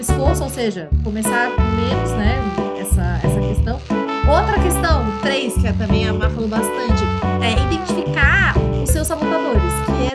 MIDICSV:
0, 0, Header, 1, 6, 480
1, 0, Start_track
1, 0, Key_signature, 2, "major"
1, 0, Tempo, 331858
1, 1328, Time_signature, 4, 2, 24, 8
1, 14603, End_track
2, 0, Start_track
2, 0, Title_t, "Trumpet"
2, 0, Program_c, 0, 56
2, 129, Note_on_c, 0, 66, 84
2, 243, Note_off_c, 0, 66, 0
2, 374, Note_on_c, 0, 66, 82
2, 487, Note_off_c, 0, 66, 0
2, 1803, Note_on_c, 0, 71, 99
2, 2252, Note_off_c, 0, 71, 0
2, 2290, Note_on_c, 0, 69, 93
2, 2737, Note_off_c, 0, 69, 0
2, 2774, Note_on_c, 0, 66, 81
2, 2995, Note_off_c, 0, 66, 0
2, 3016, Note_on_c, 0, 66, 79
2, 3236, Note_off_c, 0, 66, 0
2, 3250, Note_on_c, 0, 67, 86
2, 3920, Note_off_c, 0, 67, 0
2, 5657, Note_on_c, 0, 71, 97
2, 5877, Note_off_c, 0, 71, 0
2, 5890, Note_on_c, 0, 69, 100
2, 6560, Note_off_c, 0, 69, 0
2, 6610, Note_on_c, 0, 67, 89
2, 6834, Note_off_c, 0, 67, 0
2, 6857, Note_on_c, 0, 67, 81
2, 6963, Note_off_c, 0, 67, 0
2, 7092, Note_on_c, 0, 69, 88
2, 7761, Note_off_c, 0, 69, 0
2, 9486, Note_on_c, 0, 71, 88
2, 9935, Note_off_c, 0, 71, 0
2, 9973, Note_on_c, 0, 69, 99
2, 10449, Note_on_c, 0, 66, 87
2, 10471, Note_off_c, 0, 69, 0
2, 10678, Note_off_c, 0, 66, 0
2, 10687, Note_on_c, 0, 66, 75
2, 10912, Note_off_c, 0, 66, 0
2, 10938, Note_on_c, 0, 67, 79
2, 11604, Note_off_c, 0, 67, 0
2, 13342, Note_on_c, 0, 71, 99
2, 13783, Note_off_c, 0, 71, 0
2, 13817, Note_on_c, 0, 69, 100
2, 14260, Note_off_c, 0, 69, 0
2, 14297, Note_on_c, 0, 67, 88
2, 14517, Note_off_c, 0, 67, 0
2, 14537, Note_on_c, 0, 64, 90
2, 14603, Note_off_c, 0, 64, 0
2, 14603, End_track
3, 0, Start_track
3, 0, Title_t, "Upright piano"
3, 0, Program_c, 1, 0
3, 125, Note_on_c, 1, 66, 88
3, 126, Note_on_c, 1, 62, 90
3, 126, Note_on_c, 1, 69, 95
3, 280, Note_off_c, 1, 62, 0
3, 280, Note_off_c, 1, 66, 0
3, 280, Note_off_c, 1, 69, 0
3, 366, Note_on_c, 1, 66, 82
3, 368, Note_on_c, 1, 69, 84
3, 369, Note_on_c, 1, 62, 84
3, 520, Note_off_c, 1, 66, 0
3, 521, Note_off_c, 1, 69, 0
3, 522, Note_off_c, 1, 62, 0
3, 1809, Note_on_c, 1, 62, 68
3, 1812, Note_on_c, 1, 66, 61
3, 1819, Note_on_c, 1, 69, 68
3, 2145, Note_off_c, 1, 62, 0
3, 2147, Note_off_c, 1, 66, 0
3, 2150, Note_off_c, 1, 69, 0
3, 2757, Note_on_c, 1, 62, 69
3, 2761, Note_on_c, 1, 66, 62
3, 2766, Note_on_c, 1, 71, 73
3, 3100, Note_off_c, 1, 62, 0
3, 3102, Note_off_c, 1, 66, 0
3, 3104, Note_off_c, 1, 71, 0
3, 3724, Note_on_c, 1, 62, 68
3, 3730, Note_on_c, 1, 67, 64
3, 3739, Note_on_c, 1, 71, 78
3, 4064, Note_off_c, 1, 62, 0
3, 4066, Note_off_c, 1, 67, 0
3, 4071, Note_off_c, 1, 71, 0
3, 4679, Note_on_c, 1, 62, 81
3, 4685, Note_on_c, 1, 67, 75
3, 4692, Note_on_c, 1, 71, 91
3, 5021, Note_off_c, 1, 62, 0
3, 5024, Note_off_c, 1, 67, 0
3, 5027, Note_off_c, 1, 71, 0
3, 5642, Note_on_c, 1, 61, 68
3, 5649, Note_on_c, 1, 64, 66
3, 5654, Note_on_c, 1, 69, 75
3, 5983, Note_off_c, 1, 61, 0
3, 5986, Note_off_c, 1, 64, 0
3, 5989, Note_off_c, 1, 69, 0
3, 6594, Note_on_c, 1, 61, 69
3, 6602, Note_on_c, 1, 64, 62
3, 6609, Note_on_c, 1, 71, 70
3, 6939, Note_off_c, 1, 61, 0
3, 6943, Note_off_c, 1, 64, 0
3, 6946, Note_off_c, 1, 71, 0
3, 7562, Note_on_c, 1, 62, 67
3, 7566, Note_on_c, 1, 66, 61
3, 7570, Note_on_c, 1, 69, 69
3, 7903, Note_off_c, 1, 62, 0
3, 7905, Note_off_c, 1, 66, 0
3, 7907, Note_off_c, 1, 69, 0
3, 8523, Note_on_c, 1, 62, 74
3, 8531, Note_on_c, 1, 66, 77
3, 8534, Note_on_c, 1, 69, 87
3, 8863, Note_off_c, 1, 62, 0
3, 8867, Note_off_c, 1, 66, 0
3, 8868, Note_off_c, 1, 69, 0
3, 9484, Note_on_c, 1, 62, 69
3, 9490, Note_on_c, 1, 66, 64
3, 9496, Note_on_c, 1, 69, 76
3, 9824, Note_off_c, 1, 62, 0
3, 9826, Note_off_c, 1, 66, 0
3, 9830, Note_off_c, 1, 69, 0
3, 10448, Note_on_c, 1, 62, 66
3, 10456, Note_on_c, 1, 66, 60
3, 10460, Note_on_c, 1, 71, 74
3, 10786, Note_off_c, 1, 62, 0
3, 10790, Note_off_c, 1, 66, 0
3, 10791, Note_off_c, 1, 71, 0
3, 11412, Note_on_c, 1, 62, 70
3, 11417, Note_on_c, 1, 67, 60
3, 11424, Note_on_c, 1, 71, 78
3, 11747, Note_off_c, 1, 62, 0
3, 11750, Note_off_c, 1, 67, 0
3, 11753, Note_off_c, 1, 71, 0
3, 12367, Note_on_c, 1, 62, 78
3, 12373, Note_on_c, 1, 67, 79
3, 12377, Note_on_c, 1, 69, 89
3, 12705, Note_off_c, 1, 62, 0
3, 12708, Note_off_c, 1, 67, 0
3, 12710, Note_off_c, 1, 69, 0
3, 13326, Note_on_c, 1, 61, 68
3, 13334, Note_on_c, 1, 64, 66
3, 13338, Note_on_c, 1, 69, 78
3, 13664, Note_off_c, 1, 61, 0
3, 13668, Note_off_c, 1, 64, 0
3, 13670, Note_off_c, 1, 69, 0
3, 14288, Note_on_c, 1, 61, 69
3, 14293, Note_on_c, 1, 64, 62
3, 14299, Note_on_c, 1, 69, 79
3, 14603, Note_off_c, 1, 61, 0
3, 14603, Note_off_c, 1, 64, 0
3, 14603, Note_off_c, 1, 69, 0
3, 14603, End_track
4, 0, Start_track
4, 0, Title_t, "Fingered electric bass"
4, 0, Program_c, 2, 33
4, 127, Note_on_c, 2, 38, 79
4, 305, Note_off_c, 2, 38, 0
4, 369, Note_on_c, 2, 38, 90
4, 547, Note_off_c, 2, 38, 0
4, 1329, Note_on_c, 2, 38, 93
4, 1521, Note_off_c, 2, 38, 0
4, 2290, Note_on_c, 2, 42, 90
4, 2766, Note_on_c, 2, 33, 89
4, 2787, Note_off_c, 2, 42, 0
4, 3152, Note_off_c, 2, 33, 0
4, 3250, Note_on_c, 2, 31, 93
4, 3442, Note_off_c, 2, 31, 0
4, 4208, Note_on_c, 2, 35, 88
4, 4593, Note_off_c, 2, 35, 0
4, 4686, Note_on_c, 2, 35, 93
4, 5072, Note_off_c, 2, 35, 0
4, 5172, Note_on_c, 2, 33, 90
4, 5363, Note_off_c, 2, 33, 0
4, 6128, Note_on_c, 2, 37, 97
4, 6513, Note_off_c, 2, 37, 0
4, 6607, Note_on_c, 2, 37, 91
4, 6992, Note_off_c, 2, 37, 0
4, 7089, Note_on_c, 2, 38, 97
4, 7282, Note_off_c, 2, 38, 0
4, 8049, Note_on_c, 2, 42, 90
4, 8434, Note_off_c, 2, 42, 0
4, 8530, Note_on_c, 2, 42, 91
4, 8914, Note_off_c, 2, 42, 0
4, 9010, Note_on_c, 2, 38, 92
4, 9203, Note_off_c, 2, 38, 0
4, 9973, Note_on_c, 2, 42, 91
4, 10356, Note_off_c, 2, 42, 0
4, 10461, Note_on_c, 2, 42, 90
4, 10841, Note_off_c, 2, 42, 0
4, 10935, Note_on_c, 2, 31, 92
4, 11125, Note_off_c, 2, 31, 0
4, 11894, Note_on_c, 2, 35, 94
4, 12277, Note_off_c, 2, 35, 0
4, 12376, Note_on_c, 2, 35, 99
4, 12758, Note_off_c, 2, 35, 0
4, 12857, Note_on_c, 2, 33, 90
4, 13046, Note_off_c, 2, 33, 0
4, 13814, Note_on_c, 2, 37, 101
4, 14196, Note_off_c, 2, 37, 0
4, 14293, Note_on_c, 2, 37, 96
4, 14603, Note_off_c, 2, 37, 0
4, 14603, End_track
5, 0, Start_track
5, 0, Title_t, "Two-headed folk drums"
5, 127, Note_on_c, 9, 36, 86
5, 272, Note_off_c, 9, 36, 0
5, 368, Note_on_c, 9, 36, 96
5, 512, Note_off_c, 9, 36, 0
5, 1326, Note_on_c, 9, 36, 78
5, 1471, Note_off_c, 9, 36, 0
5, 1808, Note_on_c, 9, 37, 82
5, 1953, Note_off_c, 9, 37, 0
5, 2286, Note_on_c, 9, 37, 70
5, 2287, Note_on_c, 9, 36, 88
5, 2430, Note_off_c, 9, 37, 0
5, 2432, Note_off_c, 9, 36, 0
5, 2763, Note_on_c, 9, 37, 83
5, 2907, Note_off_c, 9, 37, 0
5, 3249, Note_on_c, 9, 36, 78
5, 3394, Note_off_c, 9, 36, 0
5, 3728, Note_on_c, 9, 37, 79
5, 3873, Note_off_c, 9, 37, 0
5, 4210, Note_on_c, 9, 36, 88
5, 4355, Note_off_c, 9, 36, 0
5, 4690, Note_on_c, 9, 37, 82
5, 4835, Note_off_c, 9, 37, 0
5, 5169, Note_on_c, 9, 36, 80
5, 5313, Note_off_c, 9, 36, 0
5, 5643, Note_on_c, 9, 37, 82
5, 5788, Note_off_c, 9, 37, 0
5, 6126, Note_on_c, 9, 36, 89
5, 6270, Note_off_c, 9, 36, 0
5, 6604, Note_on_c, 9, 37, 86
5, 6606, Note_on_c, 9, 36, 69
5, 6749, Note_off_c, 9, 37, 0
5, 6751, Note_off_c, 9, 36, 0
5, 7087, Note_on_c, 9, 36, 78
5, 7231, Note_off_c, 9, 36, 0
5, 7563, Note_on_c, 9, 37, 79
5, 7707, Note_off_c, 9, 37, 0
5, 8049, Note_on_c, 9, 36, 85
5, 8193, Note_off_c, 9, 36, 0
5, 8527, Note_on_c, 9, 37, 83
5, 8529, Note_on_c, 9, 36, 71
5, 8672, Note_off_c, 9, 37, 0
5, 8673, Note_off_c, 9, 36, 0
5, 9009, Note_on_c, 9, 36, 75
5, 9154, Note_off_c, 9, 36, 0
5, 9490, Note_on_c, 9, 37, 76
5, 9635, Note_off_c, 9, 37, 0
5, 9966, Note_on_c, 9, 37, 75
5, 9971, Note_on_c, 9, 36, 91
5, 10111, Note_off_c, 9, 37, 0
5, 10116, Note_off_c, 9, 36, 0
5, 10445, Note_on_c, 9, 37, 83
5, 10590, Note_off_c, 9, 37, 0
5, 10934, Note_on_c, 9, 36, 82
5, 11079, Note_off_c, 9, 36, 0
5, 11408, Note_on_c, 9, 37, 80
5, 11553, Note_off_c, 9, 37, 0
5, 11893, Note_on_c, 9, 36, 85
5, 12038, Note_off_c, 9, 36, 0
5, 12369, Note_on_c, 9, 37, 79
5, 12373, Note_on_c, 9, 36, 72
5, 12514, Note_off_c, 9, 37, 0
5, 12518, Note_off_c, 9, 36, 0
5, 12854, Note_on_c, 9, 36, 82
5, 12999, Note_off_c, 9, 36, 0
5, 13331, Note_on_c, 9, 37, 78
5, 13476, Note_off_c, 9, 37, 0
5, 13810, Note_on_c, 9, 37, 71
5, 13813, Note_on_c, 9, 36, 88
5, 13955, Note_off_c, 9, 37, 0
5, 13957, Note_off_c, 9, 36, 0
5, 14291, Note_on_c, 9, 37, 83
5, 14436, Note_off_c, 9, 37, 0
5, 14603, End_track
6, 0, Start_track
6, 0, Title_t, "Drums"
6, 123, Note_on_c, 9, 65, 84
6, 129, Note_on_c, 9, 74, 83
6, 130, Note_on_c, 9, 64, 87
6, 268, Note_off_c, 9, 65, 0
6, 274, Note_off_c, 9, 74, 0
6, 275, Note_off_c, 9, 64, 0
6, 366, Note_on_c, 9, 74, 86
6, 367, Note_on_c, 9, 64, 90
6, 367, Note_on_c, 9, 65, 85
6, 511, Note_off_c, 9, 65, 0
6, 511, Note_off_c, 9, 74, 0
6, 512, Note_off_c, 9, 64, 0
6, 1332, Note_on_c, 9, 63, 31
6, 1332, Note_on_c, 9, 74, 64
6, 1476, Note_off_c, 9, 74, 0
6, 1477, Note_off_c, 9, 63, 0
6, 1810, Note_on_c, 9, 63, 90
6, 1812, Note_on_c, 9, 73, 68
6, 1955, Note_off_c, 9, 63, 0
6, 1956, Note_off_c, 9, 73, 0
6, 2057, Note_on_c, 9, 73, 65
6, 2202, Note_off_c, 9, 73, 0
6, 2292, Note_on_c, 9, 74, 69
6, 2294, Note_on_c, 9, 63, 32
6, 2436, Note_off_c, 9, 74, 0
6, 2439, Note_off_c, 9, 63, 0
6, 2768, Note_on_c, 9, 63, 76
6, 2771, Note_on_c, 9, 73, 73
6, 2913, Note_off_c, 9, 63, 0
6, 2916, Note_off_c, 9, 73, 0
6, 3008, Note_on_c, 9, 73, 74
6, 3153, Note_off_c, 9, 73, 0
6, 3246, Note_on_c, 9, 74, 67
6, 3254, Note_on_c, 9, 63, 32
6, 3391, Note_off_c, 9, 74, 0
6, 3399, Note_off_c, 9, 63, 0
6, 3492, Note_on_c, 9, 63, 64
6, 3636, Note_off_c, 9, 63, 0
6, 3727, Note_on_c, 9, 63, 93
6, 3728, Note_on_c, 9, 73, 70
6, 3871, Note_off_c, 9, 63, 0
6, 3873, Note_off_c, 9, 73, 0
6, 3969, Note_on_c, 9, 73, 65
6, 4113, Note_off_c, 9, 73, 0
6, 4211, Note_on_c, 9, 74, 66
6, 4218, Note_on_c, 9, 63, 34
6, 4356, Note_off_c, 9, 74, 0
6, 4363, Note_off_c, 9, 63, 0
6, 4687, Note_on_c, 9, 63, 77
6, 4687, Note_on_c, 9, 64, 82
6, 4693, Note_on_c, 9, 73, 68
6, 4832, Note_off_c, 9, 63, 0
6, 4832, Note_off_c, 9, 64, 0
6, 4837, Note_off_c, 9, 73, 0
6, 4933, Note_on_c, 9, 73, 70
6, 5078, Note_off_c, 9, 73, 0
6, 5164, Note_on_c, 9, 63, 33
6, 5172, Note_on_c, 9, 74, 70
6, 5309, Note_off_c, 9, 63, 0
6, 5316, Note_off_c, 9, 74, 0
6, 5647, Note_on_c, 9, 63, 91
6, 5650, Note_on_c, 9, 73, 63
6, 5792, Note_off_c, 9, 63, 0
6, 5795, Note_off_c, 9, 73, 0
6, 5883, Note_on_c, 9, 73, 66
6, 6028, Note_off_c, 9, 73, 0
6, 6127, Note_on_c, 9, 74, 61
6, 6130, Note_on_c, 9, 63, 34
6, 6272, Note_off_c, 9, 74, 0
6, 6275, Note_off_c, 9, 63, 0
6, 6607, Note_on_c, 9, 63, 74
6, 6609, Note_on_c, 9, 73, 71
6, 6751, Note_off_c, 9, 63, 0
6, 6753, Note_off_c, 9, 73, 0
6, 6847, Note_on_c, 9, 73, 67
6, 6992, Note_off_c, 9, 73, 0
6, 7079, Note_on_c, 9, 74, 68
6, 7091, Note_on_c, 9, 63, 35
6, 7223, Note_off_c, 9, 74, 0
6, 7236, Note_off_c, 9, 63, 0
6, 7329, Note_on_c, 9, 63, 65
6, 7474, Note_off_c, 9, 63, 0
6, 7565, Note_on_c, 9, 73, 69
6, 7567, Note_on_c, 9, 63, 98
6, 7709, Note_off_c, 9, 73, 0
6, 7712, Note_off_c, 9, 63, 0
6, 7806, Note_on_c, 9, 73, 70
6, 7951, Note_off_c, 9, 73, 0
6, 8047, Note_on_c, 9, 74, 66
6, 8049, Note_on_c, 9, 63, 33
6, 8192, Note_off_c, 9, 74, 0
6, 8194, Note_off_c, 9, 63, 0
6, 8526, Note_on_c, 9, 63, 79
6, 8526, Note_on_c, 9, 64, 77
6, 8531, Note_on_c, 9, 73, 71
6, 8671, Note_off_c, 9, 63, 0
6, 8671, Note_off_c, 9, 64, 0
6, 8675, Note_off_c, 9, 73, 0
6, 8764, Note_on_c, 9, 73, 75
6, 8909, Note_off_c, 9, 73, 0
6, 8998, Note_on_c, 9, 74, 64
6, 9010, Note_on_c, 9, 56, 107
6, 9015, Note_on_c, 9, 63, 33
6, 9143, Note_off_c, 9, 74, 0
6, 9155, Note_off_c, 9, 56, 0
6, 9160, Note_off_c, 9, 63, 0
6, 9249, Note_on_c, 9, 63, 64
6, 9394, Note_off_c, 9, 63, 0
6, 9484, Note_on_c, 9, 73, 67
6, 9490, Note_on_c, 9, 63, 91
6, 9629, Note_off_c, 9, 73, 0
6, 9634, Note_off_c, 9, 63, 0
6, 9725, Note_on_c, 9, 73, 69
6, 9870, Note_off_c, 9, 73, 0
6, 9969, Note_on_c, 9, 74, 71
6, 9975, Note_on_c, 9, 56, 86
6, 9975, Note_on_c, 9, 63, 32
6, 10113, Note_off_c, 9, 74, 0
6, 10119, Note_off_c, 9, 56, 0
6, 10119, Note_off_c, 9, 63, 0
6, 10451, Note_on_c, 9, 73, 69
6, 10455, Note_on_c, 9, 63, 78
6, 10596, Note_off_c, 9, 73, 0
6, 10600, Note_off_c, 9, 63, 0
6, 10695, Note_on_c, 9, 73, 73
6, 10840, Note_off_c, 9, 73, 0
6, 10934, Note_on_c, 9, 63, 32
6, 10936, Note_on_c, 9, 74, 65
6, 10938, Note_on_c, 9, 56, 105
6, 11079, Note_off_c, 9, 63, 0
6, 11080, Note_off_c, 9, 74, 0
6, 11082, Note_off_c, 9, 56, 0
6, 11175, Note_on_c, 9, 63, 65
6, 11319, Note_off_c, 9, 63, 0
6, 11417, Note_on_c, 9, 63, 92
6, 11417, Note_on_c, 9, 73, 67
6, 11561, Note_off_c, 9, 63, 0
6, 11562, Note_off_c, 9, 73, 0
6, 11656, Note_on_c, 9, 73, 67
6, 11662, Note_on_c, 9, 64, 69
6, 11800, Note_off_c, 9, 73, 0
6, 11807, Note_off_c, 9, 64, 0
6, 11895, Note_on_c, 9, 74, 67
6, 11896, Note_on_c, 9, 56, 88
6, 11904, Note_on_c, 9, 63, 32
6, 12040, Note_off_c, 9, 74, 0
6, 12041, Note_off_c, 9, 56, 0
6, 12049, Note_off_c, 9, 63, 0
6, 12134, Note_on_c, 9, 63, 72
6, 12279, Note_off_c, 9, 63, 0
6, 12373, Note_on_c, 9, 63, 79
6, 12373, Note_on_c, 9, 64, 79
6, 12377, Note_on_c, 9, 66, 73
6, 12377, Note_on_c, 9, 73, 75
6, 12517, Note_off_c, 9, 63, 0
6, 12517, Note_off_c, 9, 64, 0
6, 12521, Note_off_c, 9, 66, 0
6, 12521, Note_off_c, 9, 73, 0
6, 12615, Note_on_c, 9, 73, 76
6, 12760, Note_off_c, 9, 73, 0
6, 12852, Note_on_c, 9, 56, 99
6, 12855, Note_on_c, 9, 74, 67
6, 12856, Note_on_c, 9, 63, 32
6, 12997, Note_off_c, 9, 56, 0
6, 13000, Note_off_c, 9, 74, 0
6, 13001, Note_off_c, 9, 63, 0
6, 13332, Note_on_c, 9, 63, 95
6, 13332, Note_on_c, 9, 73, 71
6, 13476, Note_off_c, 9, 73, 0
6, 13477, Note_off_c, 9, 63, 0
6, 13573, Note_on_c, 9, 73, 68
6, 13718, Note_off_c, 9, 73, 0
6, 13811, Note_on_c, 9, 56, 87
6, 13815, Note_on_c, 9, 74, 66
6, 13816, Note_on_c, 9, 63, 33
6, 13955, Note_off_c, 9, 56, 0
6, 13959, Note_off_c, 9, 74, 0
6, 13961, Note_off_c, 9, 63, 0
6, 14288, Note_on_c, 9, 63, 80
6, 14290, Note_on_c, 9, 66, 69
6, 14295, Note_on_c, 9, 73, 67
6, 14433, Note_off_c, 9, 63, 0
6, 14435, Note_off_c, 9, 66, 0
6, 14440, Note_off_c, 9, 73, 0
6, 14537, Note_on_c, 9, 73, 71
6, 14603, Note_off_c, 9, 73, 0
6, 14603, End_track
0, 0, End_of_file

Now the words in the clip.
esforço, ou seja, começar com menos, né, essa, essa questão. Outra questão, três, que é também a Má falou bastante, é identificar os seus sabotadores, que é,